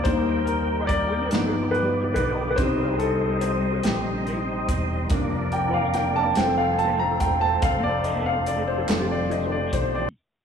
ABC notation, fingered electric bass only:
X:1
M:6/8
L:1/8
Q:3/8=48
K:Fmix
V:1 name="Fingered electric bass" clef=bass
E,,3 G,,,2 =B,,, | C,,3 B,,,2 =E,,, | F,,,3 F,,,2 =E,,, | F,,,3 F,,,2 _C,, |]